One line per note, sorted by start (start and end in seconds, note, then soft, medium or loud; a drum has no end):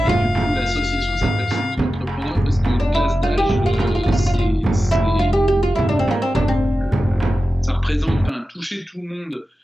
0.05 1.22 F1 medium
0.05 1.74 F5 medium
0.05 darbuka dum medium
0.05 frame drum medium
0.09 1.76 F4 loud
0.35 darbuka tek medium
0.35 frame drum medium
0.50 darbuka ka soft
1.21 1.48 F2 medium
1.21 darbuka dum medium
1.21 frame drum medium
1.51 darbuka tek medium
1.51 frame drum medium
1.77 2.31 F1 medium
1.77 darbuka tek medium
1.77 frame drum medium
1.93 darbuka ka medium
2.07 darbuka tek medium
2.22 darbuka ka medium
2.35 3.46 F1 medium
2.35 darbuka dum medium
2.35 frame drum medium
2.65 darbuka tek medium
2.65 frame drum medium
2.80 2.94 D4 medium
2.95 3.23 E4 medium
3.08 darbuka ka soft
3.21 3.37 F4 medium
3.21 darbuka ka soft
3.38 3.65 G4 medium
3.49 4.03 F1 medium
3.49 darbuka dum medium
3.49 frame drum medium
3.66 3.72 F4 medium
3.73 3.79 F4 medium
3.78 3.86 F4 medium
3.78 darbuka tek medium
3.78 frame drum medium
3.87 3.94 F4 soft
3.95 4.02 F4 soft
4.03 4.60 F1 medium
4.03 4.10 F4 soft
4.03 darbuka dum medium
4.08 frame drum medium
4.12 4.18 F4 soft
4.19 4.25 F4 soft
4.27 4.33 F4 medium
4.34 4.38 F4 soft
4.34 darbuka ka soft
4.39 4.46 F4 medium
4.63 5.74 F1 medium
4.63 darbuka dum medium
4.63 frame drum medium
4.91 5.19 E4 medium
4.91 darbuka tek medium
4.91 frame drum medium
5.19 5.33 F4 medium
5.33 5.47 G4 medium
5.48 5.62 G4 medium
5.63 5.75 F4 medium
5.76 6.05 F1 medium
5.76 5.88 E4 medium
5.76 darbuka dum medium
5.76 frame drum medium
5.89 5.99 D4 medium
5.99 6.12 C4 medium
6.08 6.22 A#3 medium
6.08 darbuka tek medium
6.08 frame drum medium
6.22 6.35 C4 medium
6.35 6.89 F1 medium
6.35 6.50 D4 medium
6.35 darbuka dum medium
6.35 frame drum medium
6.48 7.69 C4 medium
6.64 darbuka ka soft
6.92 8.03 F1 medium
6.92 darbuka dum medium
6.92 frame drum medium
7.20 darbuka tek medium
7.20 frame drum medium
7.64 darbuka ka soft
7.79 darbuka ka soft
7.94 darbuka ka soft
8.07 8.29 F1 medium
8.07 frame drum medium
8.07 darbuka dum medium